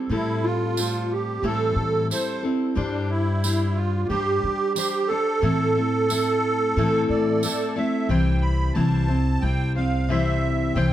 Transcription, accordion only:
0.12 0.45 E4 medium
0.44 1.12 F4 medium
1.12 1.46 G4 medium
1.45 2.07 A4 loud
2.13 2.43 C5 medium
2.76 3.11 D4 medium
3.10 3.79 E4 medium
3.75 4.07 F4 medium
4.08 4.73 G4 loud
4.74 5.10 G4 medium
5.08 7.71 A4 loud
7.10 7.78 D5 medium
7.76 8.10 E5 medium
8.09 8.43 G5 medium
8.42 8.73 B5 medium
8.73 9.43 A5 medium
9.41 9.73 G5 medium
9.76 10.10 F5 medium
10.09 10.77 E5 medium
10.75 10.92 G5 medium

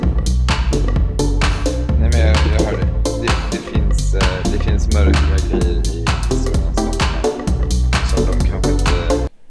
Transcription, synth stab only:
0.00 0.71 B3 medium
0.00 0.71 D4 medium
0.00 0.71 F#4 medium
0.00 0.71 A4 medium
0.73 1.17 B3 medium
0.73 1.17 D4 medium
0.73 1.17 F#4 medium
0.73 1.17 A4 medium
1.19 1.32 B3 medium
1.19 1.32 D4 medium
1.19 1.32 F#4 medium
1.19 1.32 A4 loud
1.66 2.57 D4 medium
1.66 2.57 F4 medium
1.66 2.57 A4 medium
1.66 2.57 C5 medium
2.59 3.04 D4 medium
2.59 3.04 F4 medium
2.59 3.04 A4 medium
2.59 3.04 C5 medium
3.05 3.18 D4 medium
3.05 3.18 F4 medium
3.05 3.18 A4 medium
3.05 3.18 C5 loud
3.52 4.43 G3 medium
3.52 4.43 A#3 medium
3.52 4.43 D4 medium
3.52 4.43 F4 medium
4.45 4.89 G3 medium
4.45 4.90 A#3 medium
4.45 4.90 D4 medium
4.45 4.89 F4 medium
5.07 5.19 G3 medium
5.07 5.19 A#3 medium
5.07 5.19 D4 medium
5.07 5.19 F4 medium
5.53 5.60 G3 medium
5.53 5.60 A#3 medium
5.53 5.60 D4 medium
5.53 5.60 F4 loud
6.31 6.76 A3 medium
6.31 6.76 C4 medium
6.31 6.76 E4 medium
6.31 6.76 G4 medium
6.77 6.90 A3 medium
6.77 6.90 C4 medium
6.77 6.90 E4 medium
6.77 6.90 G4 loud
7.24 8.15 B3 medium
7.24 8.15 D4 medium
7.24 8.15 F#4 medium
7.24 8.15 A4 medium
8.17 8.62 B3 medium
8.17 8.62 D4 medium
8.17 8.62 F#4 medium
8.17 8.62 A4 medium
8.64 8.76 B3 loud
8.64 8.76 D4 medium
8.64 8.76 F#4 medium
8.64 8.76 A4 loud
9.10 9.27 D4 medium
9.10 9.27 F4 medium
9.10 9.27 A4 medium
9.10 9.27 C5 medium

